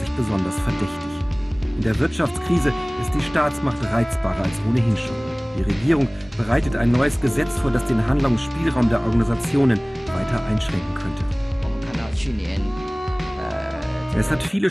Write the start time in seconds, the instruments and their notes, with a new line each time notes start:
0.06 upright bass D2, tenor saxophone D4, ride
0.27 snare
0.38 ride
0.58 kick, ride
0.68 upright bass E2, tine electric piano A3 B3 D4 E4 F#4, snare, hi-hat pedal, ride
1.01 ride
1.21 kick, ride
1.31 upright bass C#2, kick, ride
1.52 kick
1.61 tine electric piano A3 B3 D4 E4 F#4, kick, snare, ride
1.82 snare, ride
1.94 upright bass D2, snare, hi-hat pedal, ride
2.25 tenor saxophone F#4, mid tom, ride
2.36 floor tom
2.46 floor tom, ride
2.55 upright bass D2, tine electric piano A3 B3 D4 E4 F#4, kick, crash, ride
2.78 snare
2.88 ride
3.08 kick, ride
3.19 upright bass C#2, tenor saxophone D4, snare, hi-hat pedal, ride
3.51 ride
3.71 ride
3.81 upright bass B1, tenor saxophone E4, ride
4.13 kick, ride
4.34 snare
4.41 upright bass G#1, tenor saxophone C#4, hi-hat pedal, ride
4.45 tenor saxophone D4, snare
4.77 tenor saxophone C4, ride
4.96 snare, ride
5.06 upright bass A1, tine electric piano A3 B3 C4 E4 G4, ride
5.27 snare
5.38 ride
5.58 kick, ride
5.69 upright bass G1, snare, hi-hat pedal, ride
6.01 ride
6.21 ride
6.32 upright bass G#1, ride
6.52 kick
6.62 tine electric piano F#3 A#3 C4 D#4 F4, kick, ride
6.84 snare
6.94 upright bass F#1, snare, hi-hat pedal, ride
7.14 kick
7.22 tine electric piano G3 A#3 D4, tenor saxophone F#4
7.26 tine electric piano F4 A4, tenor saxophone F4, ride
7.46 snare, ride
7.56 upright bass G1, tine electric piano G3 A#3 D4 F4 A4, kick, ride
7.78 snare
7.89 ride
8.08 kick, ride
8.19 upright bass C2, tenor saxophone D4, snare, hi-hat pedal, ride
8.51 ride
8.71 ride
8.82 upright bass A#1, tenor saxophone F4, ride
9.12 kick, ride
9.33 snare
9.43 upright bass D#1, tenor saxophone G4, snare, hi-hat pedal, ride
9.76 ride
9.95 snare, ride
10.06 upright bass E1, tine electric piano G3 B3 D4 E4 F#4, tenor saxophone E4, ride
10.27 snare
10.38 ride
10.57 kick, ride
10.69 upright bass G1, tenor saxophone D4, snare, hi-hat pedal, ride
11.00 ride
11.20 kick, ride
11.31 upright bass A1, tenor saxophone C#4, kick, ride
11.52 kick
11.61 tine electric piano A3 B3 C#4 E4 G4, kick, snare, ride
11.82 snare, ride
11.94 upright bass C#2, snare, hi-hat pedal, ride
12.13 kick
12.26 ride
12.45 snare, ride
12.55 upright bass D2, tine electric piano A3 B3 D4 E4 F#4, kick, ride
12.59 tenor saxophone F#4
12.77 snare
12.88 ride
13.08 kick, ride
13.19 upright bass C#2, snare, hi-hat pedal, ride
13.51 tenor saxophone E4, ride
13.71 ride
13.77 tenor saxophone D4
13.82 upright bass B1, tenor saxophone D#4, ride
14.11 tine electric piano A3 B3 D#4 G4 D5, kick, ride
14.33 snare
14.44 upright bass D#2, tenor saxophone D4, snare, hi-hat pedal, ride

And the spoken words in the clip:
sich besonders verdächtig. In der Wirtschaftskrise ist die Staatsmacht reizbarer als ohnehin schon. Die Regierung bereitet ein neues Gesetz vor, das den Handlungsspielraum der Organisationen weiter einschränken könnte. Es hat viele